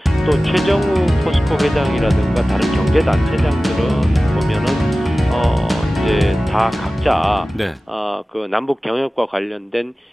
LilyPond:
<<
  \new Staff \with { instrumentName = "Analog polysynth" } { \time 4/4 \key gis \phrygian \tempo 4 = 117 << { r2 r8 cis''16 <ais' fis''>16 <fis' dis''>16 cis''8 r16 | r1 | r2 r8. <ais fis'>16 gis'16 <cis' ais'>8 r16 | r1 | } \\ { <ais cis' dis' fis'>8 r16 <ais cis' dis' fis'>4 r16 <ais cis' dis' gis'>4. <a cis' e' fis'>8~ | <a cis' e' fis'>8 r16 <a cis' e' fis'>4 r16 <a cis' e' fis'>4. r8 | <ais cis' dis' fis'>8 r16 <ais cis' dis' fis'>4 r16 <ais cis' dis' fis'>8 r4 <a cis' e' fis'>8~ | <a cis' e' fis'>8 r16 <a cis' e' fis'>4 r16 <a cis' e' fis'>4. r8 | } >> }
  \new Staff \with { instrumentName = "Slap bass" } { \clef bass \time 4/4 \key gis \phrygian gis,,8 gis,,8 r16 cis,16 r16 dis,8 r16 gis,,8 r16 gis,,16 b,,16 fis,,16 | b,,8 b,,8 r16 cis,16 r16 dis,8 r16 e,8 r16 cis,16 cis,16 dis,16 | gis,,8 gis,,8 r16 cis,16 r16 dis,8 r16 gis,,8 r16 gis,,16 b,,16 fis,,16 | b,,8 b,,8 r16 cis,16 r16 dis,8 r16 e,8 r16 cis,16 e,,16 fis,,16 | }
  \new DrumStaff \with { instrumentName = "Drums" } \drummode { \time 4/4 <hh bd>16 hh16 hh16 hh16 <hc hh sn>16 hh16 hh16 hh16 <hh bd>16 hh16 <hh bd>16 hh16 <hc hh sn>8 hh16 hh16 | <hh bd>16 hh16 hh16 hh16 <hc hh sn>16 hh16 <hh bd>16 hh16 <hh bd>16 hh16 <hh bd>16 hh16 <hc hh sn>8 hh16 <hh bd>16 | <hh bd>16 hh16 hh16 hh16 <hc hh sn>16 hh16 hh16 hh16 <hh bd>16 hh16 <hh bd>16 hh16 <hc hh sn>8 hh16 hh16 | <hh bd>16 hh16 hh16 hh16 <hc hh sn>16 hh16 <hho bd>16 hh16 <hh bd>16 hh16 <hh bd>16 hh16 <hc hh sn>16 hh16 hho16 <hh bd>16 | }
>>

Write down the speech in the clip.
또 최정우 포스코 회장이라든가 다른 경제 단체장들은 보면은 어 이제 다 각자 네. 어그 남북 경협과 관련된